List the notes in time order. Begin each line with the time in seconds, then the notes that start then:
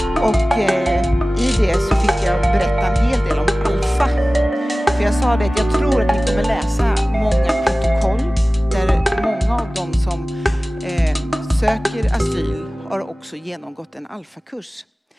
Already playing: D3 C4 F4
0.00 D1
0.16 F5, cross-stick, closed hi-hat
0.28 closed hi-hat
0.34 E5, kick, cross-stick, closed hi-hat
0.40 closed hi-hat
0.51 F5, closed hi-hat, cowbell
0.69 E5, cross-stick, closed hi-hat
0.86 F5, kick, closed hi-hat
0.95 kick
1.04 G1 G3 A4 A#4, kick, closed hi-hat
1.13 kick
1.21 cross-stick
1.38 closed hi-hat
1.41 closed hi-hat
1.43 closed hi-hat
1.46 closed hi-hat
1.48 closed hi-hat
1.51 closed hi-hat
1.53 closed hi-hat
1.56 kick, closed hi-hat
1.73 G4, closed hi-hat
1.91 G5, kick, cross-stick, open hi-hat
1.95 open hi-hat
2.00 open hi-hat
2.04 open hi-hat
2.08 G1 F5, cross-stick, open hi-hat, cowbell
2.13 open hi-hat
2.17 open hi-hat
2.22 open hi-hat
2.26 D5, closed hi-hat
2.43 F5, kick, closed hi-hat
2.61 D5, closed hi-hat
2.78 F5
2.96 kick, closed hi-hat
3.13 closed hi-hat
3.30 cross-stick, closed hi-hat
3.48 cross-stick, closed hi-hat
3.65 G4, cross-stick, closed hi-hat
3.82 B1 A3 B3 D4 F#5, closed hi-hat
4.00 D5, cross-stick, closed hi-hat
4.18 C#5
4.35 D5, closed hi-hat
4.52 C#5
4.70 D5, open hi-hat
4.87 B1, cross-stick, open hi-hat, cowbell
5.22 closed hi-hat
5.57 A1 F#4, cross-stick, closed hi-hat
5.74 F#4, cross-stick, closed hi-hat
5.92 C#5, closed hi-hat
6.09 C#5, closed hi-hat, cowbell
6.14 closed hi-hat
6.18 closed hi-hat
6.23 closed hi-hat
6.27 F#1 B4, closed hi-hat
6.44 A5, closed hi-hat
6.62 A1 A3 C4 G4, closed hi-hat
6.79 G4, kick, cross-stick, closed hi-hat
6.97 G5, closed hi-hat
7.14 E5
7.32 C5, kick, closed hi-hat
7.49 E5, cross-stick, open hi-hat
7.66 A1 C5, cross-stick, open hi-hat, cowbell
7.84 E5, kick, closed hi-hat
8.01 closed hi-hat
8.19 closed hi-hat
8.36 kick, open hi-hat
8.54 closed hi-hat
8.71 G4, closed hi-hat
8.89 G5, kick, cross-stick, closed hi-hat
8.95 kick
9.00 kick
9.06 D3 C4 F4 F5, kick, cross-stick, closed hi-hat
9.12 kick, cross-stick
9.18 kick, cross-stick
9.23 E5, cross-stick
9.41 kick, closed hi-hat
9.58 cross-stick, closed hi-hat
9.76 closed hi-hat
9.93 kick, closed hi-hat
10.11 closed hi-hat
10.28 closed hi-hat
10.46 kick, cross-stick, open hi-hat
10.63 closed hi-hat
10.81 closed hi-hat
10.89 closed hi-hat
10.98 kick, closed hi-hat
11.07 closed hi-hat
11.15 cross-stick, closed hi-hat
11.33 cross-stick, closed hi-hat
11.50 kick, cross-stick, closed hi-hat
11.68 closed hi-hat, cowbell
11.85 cross-stick, closed hi-hat
12.03 kick, closed hi-hat
12.09 closed hi-hat
12.14 closed hi-hat
12.20 A1 G4, kick, closed hi-hat
12.26 closed hi-hat
12.32 closed hi-hat